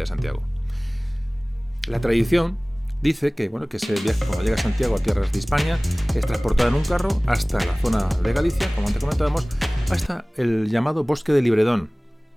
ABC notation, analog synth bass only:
X:1
M:4/4
L:1/16
Q:"Swing 16ths" 1/4=119
K:Fm
V:1 name="Analog synth bass" clef=bass
F,,,16- | F,,,8 z8 | z3 F,,, z2 F,,,2 F,, z2 E,,, z2 F,, A,,, | z3 F,,, z2 F,,,2 z2 A,,, F,,,3 F,,,2- |
F,,,3 F,,, z2 F,,,2 F,, z2 E,,, z2 F,, A,,, |]